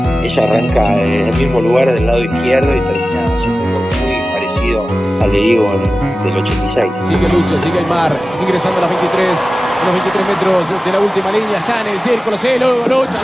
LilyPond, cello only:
\new Staff \with { instrumentName = "Cello" } { \clef bass \time 4/4 \key b \major \tempo 4 = 93 e,16 r8 b,16 r16 ais,16 e,16 r16 b,16 r4 r16 e,16 r16 | fis,16 r8 e,16 r16 ais,16 fis,16 r16 e,16 r4 r16 fis,16 r16 | gis,16 r8 fis,16 r16 cis16 gis,16 r4 fis,4 r16 | r1 | }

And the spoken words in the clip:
ella arranca desde el mismo lugar del lado izquierdo y termina haciendo un gol muy parecido al Diego del 86. Sigue Lucho, sigue el mar, ingresando a las 23 a los 23 metros de la última línea, ya en el círculo, sí, lucha, lucha,